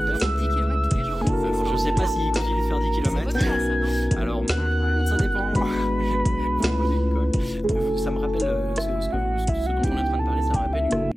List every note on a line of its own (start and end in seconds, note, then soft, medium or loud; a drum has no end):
0.00 0.16 G#1 medium
0.00 1.20 A3 medium
0.00 1.21 C#4 medium
0.00 1.23 E4 medium
0.00 1.24 G#4 medium
0.00 1.29 B4 medium
0.00 0.24 F#6 loud
0.20 0.88 C#2 medium
0.20 1.23 E6 loud
0.20 snare loud
0.20 closed hi-hat medium
0.91 1.23 F1 medium
0.91 kick medium
0.91 closed hi-hat medium
1.21 3.34 A#3 medium
1.21 3.36 D4 medium
1.21 1.30 G#5 medium
1.27 1.99 F#1 loud
1.27 3.37 E4 medium
1.27 3.39 F#4 medium
1.27 2.38 A5 medium
1.27 kick medium
1.27 closed hi-hat medium
1.33 3.40 A#4 medium
1.97 3.01 A1 medium
1.97 kick medium
1.97 closed hi-hat medium
2.34 3.15 A#5 medium
2.34 snare loud
2.34 closed hi-hat medium
3.05 3.38 A#1 loud
3.05 kick medium
3.05 closed hi-hat medium
3.35 5.48 B3 medium
3.35 5.50 C#4 medium
3.35 3.44 G6 medium
3.41 4.08 B1 loud
3.41 5.51 D#4 medium
3.41 5.52 F#4 medium
3.41 4.13 G#6 loud
3.41 kick medium
3.41 closed hi-hat medium
3.47 5.54 A#4 medium
4.11 4.44 A#1 loud
4.11 kick medium
4.11 closed hi-hat medium
4.48 5.16 D#2 loud
4.48 5.52 F#6 loud
4.48 snare loud
4.48 closed hi-hat medium
5.19 5.52 G1 medium
5.19 kick medium
5.19 closed hi-hat medium
5.53 6.23 G#1 loud
5.53 6.61 G#3 medium
5.53 6.62 B3 medium
5.53 6.63 D4 medium
5.53 7.30 B5 loud
5.53 kick loud
5.53 closed hi-hat medium
5.57 6.63 F#4 medium
5.57 6.64 B4 medium
6.25 6.58 B1 medium
6.25 kick medium
6.25 closed hi-hat medium
6.60 7.30 C#2 loud
6.60 7.68 A3 medium
6.60 7.66 C#4 medium
6.60 7.69 E4 medium
6.60 7.70 F4 medium
6.60 closed hi-hat medium
6.64 7.71 B4 medium
6.64 snare loud
7.33 7.66 F1 medium
7.33 kick medium
7.33 closed hi-hat medium
7.64 7.73 G#3 soft
7.64 9.78 C#4 medium
7.64 7.72 G#4 medium
7.69 9.08 F#1 loud
7.69 9.80 A3 medium
7.69 9.80 E4 medium
7.69 9.81 F#4 soft
7.69 8.43 A4 medium
7.69 kick medium
7.69 closed hi-hat medium
7.75 9.83 G#5 medium
8.40 8.79 C#5 medium
8.40 closed hi-hat medium
8.76 9.14 E5 loud
8.76 cross-stick loud
8.76 closed hi-hat medium
9.12 9.50 A1 loud
9.12 9.50 F#5 loud
9.47 9.80 C2 medium
9.47 9.68 E5 medium
9.47 kick medium
9.47 closed hi-hat medium
9.66 9.83 F#5 medium
9.81 10.87 C#2 medium
9.81 10.89 B3 medium
9.81 10.90 C#4 medium
9.81 10.91 D#4 medium
9.81 10.21 G5 loud
9.81 kick medium
9.81 closed hi-hat medium
9.85 10.90 E4 medium
9.85 10.92 G4 medium
10.19 10.57 A5 medium
10.54 10.73 G5 loud
10.54 kick medium
10.54 closed hi-hat medium
10.73 11.12 E5 loud
10.89 11.12 F#1 loud
10.89 11.12 A#3 medium
10.89 11.12 D4 soft
10.89 11.12 E4 medium
10.89 cross-stick medium
10.89 closed hi-hat medium
10.93 11.12 F#4 soft
10.93 11.12 A4 medium